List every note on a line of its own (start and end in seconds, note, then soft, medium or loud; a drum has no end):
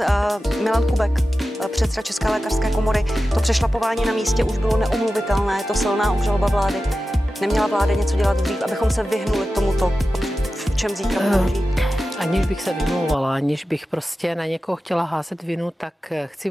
0.00 10.65 D4 medium
0.00 10.67 G4 medium
0.00 cabasa soft
0.07 0.20 C2 loud
0.07 13.15 C5 medium
0.07 kick loud
0.07 closed hi-hat medium
0.07 cabasa medium
0.22 cross-stick medium
0.30 open hi-hat loud
0.30 cabasa medium
0.43 0.51 G1 medium
0.43 0.72 D4 medium
0.43 0.72 E4 medium
0.43 0.72 A#4 medium
0.43 3.61 E5 medium
0.43 closed hi-hat medium
0.43 cabasa soft
0.52 snare loud
0.52 cabasa soft
0.74 1.38 C2 loud
0.74 1.83 D4 medium
0.74 1.83 E4 medium
0.74 1.83 A#4 medium
0.74 open hi-hat loud
0.74 cabasa medium
0.88 kick loud
0.88 cabasa soft
0.96 closed hi-hat medium
0.96 cabasa soft
1.18 kick loud
1.18 open hi-hat loud
1.18 cabasa medium
1.33 closed hi-hat medium
1.33 cabasa soft
1.40 snare loud
1.40 cabasa soft
1.55 closed hi-hat medium
1.62 cross-stick medium
1.62 open hi-hat loud
1.62 cabasa medium
1.77 1.83 C2 loud
1.77 cabasa soft
1.84 kick loud
1.84 closed hi-hat medium
1.84 cabasa soft
1.99 cross-stick medium
1.99 cabasa soft
2.06 open hi-hat loud
2.06 cabasa medium
2.21 2.27 F1 medium
2.21 2.49 E4 medium
2.21 2.49 G4 medium
2.21 2.49 A4 medium
2.21 kick medium
2.21 closed hi-hat medium
2.21 cabasa soft
2.28 snare loud
2.28 cabasa soft
2.43 closed hi-hat soft
2.43 cabasa soft
2.50 3.33 F1 loud
2.50 3.06 E4 medium
2.50 3.06 G4 medium
2.50 3.06 A4 medium
2.50 open hi-hat loud
2.50 cabasa medium
2.65 snare medium
2.65 cabasa soft
2.72 closed hi-hat medium
2.72 cabasa soft
2.86 cabasa soft
2.94 kick loud
2.94 open hi-hat loud
2.94 cabasa medium
3.09 3.16 E4 medium
3.09 3.16 G4 medium
3.09 3.16 A4 medium
3.09 closed hi-hat medium
3.09 cabasa soft
3.17 snare loud
3.17 cabasa medium
3.31 3.40 F2 loud
3.31 3.38 E4 medium
3.31 3.38 G4 medium
3.31 3.38 D5 medium
3.31 closed hi-hat medium
3.38 3.59 C2 medium
3.38 cross-stick medium
3.38 open hi-hat loud
3.38 cabasa medium
3.52 closed hi-hat soft
3.52 cabasa soft
3.61 3.73 G1 loud
3.61 8.86 A#3 medium
3.61 8.86 D5 medium
3.61 6.88 F5 medium
3.61 6.88 A5 medium
3.61 kick loud
3.61 closed hi-hat medium
3.61 cabasa medium
3.75 6.92 F5 medium
3.75 cross-stick medium
3.83 open hi-hat loud
3.83 cabasa medium
3.97 4.04 D1 medium
3.97 4.25 A#3 medium
3.97 4.25 F4 medium
3.97 4.25 A4 medium
3.97 closed hi-hat medium
3.97 cabasa soft
4.04 snare loud
4.04 cabasa medium
4.27 4.91 G1 loud
4.27 5.70 A#3 medium
4.27 5.70 F4 medium
4.27 5.70 A4 medium
4.27 open hi-hat loud
4.27 cabasa medium
4.41 kick loud
4.41 cabasa soft
4.49 closed hi-hat medium
4.49 cabasa soft
4.70 4.90 C5 medium
4.70 kick loud
4.70 open hi-hat loud
4.70 cabasa medium
4.85 closed hi-hat medium
4.85 cabasa soft
4.93 5.02 F5 medium
4.93 snare loud
4.93 cabasa soft
5.08 5.13 F5 medium
5.08 closed hi-hat medium
5.15 5.34 F5 medium
5.15 cross-stick medium
5.15 open hi-hat loud
5.15 cabasa medium
5.30 5.36 G1 loud
5.30 cabasa soft
5.37 kick loud
5.37 closed hi-hat medium
5.37 cabasa medium
5.52 cross-stick medium
5.59 6.22 G5 medium
5.59 open hi-hat loud
5.59 cabasa medium
5.73 5.80 D1 medium
5.73 6.02 A#3 medium
5.73 6.02 F4 medium
5.73 6.02 A4 medium
5.73 closed hi-hat medium
5.73 cabasa soft
5.81 snare loud
5.81 cabasa medium
6.03 6.68 G1 loud
6.03 6.91 A#3 medium
6.03 6.91 F4 medium
6.03 6.91 A4 medium
6.03 open hi-hat loud
6.03 cabasa loud
6.18 cabasa soft
6.26 closed hi-hat medium
6.26 cabasa soft
6.47 6.57 G5 medium
6.47 kick loud
6.47 open hi-hat loud
6.47 cabasa medium
6.62 6.67 G5 medium
6.62 closed hi-hat medium
6.62 cabasa soft
6.70 6.90 F5 medium
6.70 snare loud
6.70 cabasa medium
6.84 6.91 G1 medium
6.84 closed hi-hat soft
6.91 8.88 E5 medium
6.91 7.01 G5 medium
6.91 10.63 G5 medium
6.91 cross-stick medium
6.91 open hi-hat loud
6.91 cabasa medium
7.06 7.11 G5 medium
7.06 cabasa soft
7.13 7.26 C2 loud
7.13 kick loud
7.13 closed hi-hat medium
7.13 cabasa medium
7.28 cross-stick medium
7.36 open hi-hat loud
7.36 cabasa loud
7.42 10.67 E5 medium
7.50 7.57 G1 medium
7.50 7.78 D4 medium
7.50 7.78 E4 medium
7.50 7.78 A#4 medium
7.50 closed hi-hat medium
7.50 cabasa soft
7.58 snare loud
7.58 cabasa medium
7.80 8.44 C2 medium
7.80 8.89 D4 medium
7.80 8.89 E4 medium
7.80 8.89 A#4 medium
7.80 open hi-hat loud
7.80 cabasa medium
7.94 kick loud
7.94 cabasa soft
8.02 closed hi-hat medium
8.02 cabasa medium
8.24 8.43 C5 medium
8.24 kick loud
8.24 open hi-hat loud
8.24 cabasa medium
8.38 closed hi-hat medium
8.38 cabasa soft
8.46 8.55 E5 medium
8.46 snare loud
8.46 cabasa medium
8.61 8.65 E5 medium
8.61 closed hi-hat soft
8.68 8.87 E5 medium
8.68 cross-stick medium
8.68 open hi-hat loud
8.68 cabasa medium
8.83 8.89 C2 loud
8.83 cabasa soft
8.90 10.65 A4 medium
8.90 10.65 C5 medium
8.90 10.65 E5 medium
8.90 kick loud
8.90 closed hi-hat medium
8.90 cabasa soft
9.05 9.10 C5 medium
9.05 cross-stick medium
9.12 9.21 C5 medium
9.12 open hi-hat medium
9.12 cabasa medium
9.27 9.33 F1 medium
9.27 9.55 E4 medium
9.27 9.55 G4 medium
9.27 9.55 A4 medium
9.27 kick medium
9.27 closed hi-hat medium
9.27 cabasa soft
9.34 snare loud
9.34 cabasa soft
9.49 9.65 A4 medium
9.56 10.21 F1 loud
9.56 10.66 E4 medium
9.56 10.66 G4 medium
9.56 10.66 A4 medium
9.56 open hi-hat loud
9.56 cabasa medium
9.71 9.87 G4 medium
9.71 cabasa soft
9.78 closed hi-hat medium
9.78 cabasa soft
10.00 kick loud
10.00 open hi-hat loud
10.00 cabasa loud
10.15 10.20 G4 medium
10.15 closed hi-hat medium
10.15 cabasa soft
10.23 10.32 G4 medium
10.23 snare loud
10.23 cabasa soft
10.37 10.44 F1 medium
10.37 closed hi-hat soft
10.37 cabasa soft
10.44 cross-stick medium
10.44 open hi-hat loud
10.44 cabasa medium
10.59 cabasa soft
10.66 10.79 G1 loud
10.66 13.15 A#3 medium
10.66 13.15 D4 medium
10.66 13.15 D5 medium
10.66 13.15 F5 medium
10.66 13.15 A5 medium
10.66 kick loud
10.66 closed hi-hat medium
10.66 cabasa medium
10.78 13.15 G4 medium
10.78 cross-stick medium
10.89 open hi-hat medium
10.89 cabasa medium
11.03 11.10 D1 medium
11.03 11.31 A#3 medium
11.03 11.31 F4 medium
11.03 11.31 A4 medium
11.03 closed hi-hat medium
11.03 cabasa soft
11.11 snare loud
11.11 cabasa medium
11.21 13.15 F5 medium
11.33 11.97 G1 loud
11.33 12.76 A#3 medium
11.33 12.76 F4 medium
11.33 12.76 A4 medium
11.33 open hi-hat loud
11.33 cabasa medium
11.47 kick loud
11.47 cabasa soft
11.55 closed hi-hat medium
11.55 cabasa soft
11.77 11.96 C5 loud
11.77 kick loud
11.77 open hi-hat loud
11.77 cabasa medium
11.91 closed hi-hat medium
11.91 cabasa soft
11.99 12.08 F5 medium
11.99 snare loud
11.99 cabasa soft
12.14 12.18 F5 medium
12.14 closed hi-hat medium
12.21 12.40 F5 medium
12.21 cross-stick medium
12.21 open hi-hat loud
12.21 cabasa medium
12.35 12.42 G1 loud
12.35 cabasa soft
12.43 kick loud
12.43 closed hi-hat medium
12.43 cabasa soft
12.58 cross-stick medium
12.65 13.15 G5 medium
12.65 open hi-hat loud
12.65 cabasa medium
12.80 12.86 D1 medium
12.80 13.08 A#3 medium
12.80 13.07 F4 medium
12.80 13.08 A4 medium
12.80 closed hi-hat medium
12.80 cabasa soft
12.87 snare loud
12.87 cabasa soft
13.09 13.15 G1 loud
13.09 13.15 A#3 medium
13.09 13.15 F4 medium
13.09 13.15 A4 medium
13.09 open hi-hat loud
13.09 cabasa medium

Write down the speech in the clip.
Uh, Milan Kubek, uh, předseda České lékařské komory, to přešlapování na místě už bylo neomluvitelné, to silná obžaloba vlády. Neměla vláda něco dělat dřív, abychom se vyhnuli tomuto, v čem zítra budeme žít? Aniž bych se vymlouvala, aniž bych prostě na někoho chtěla házet vinu, tak eh, chci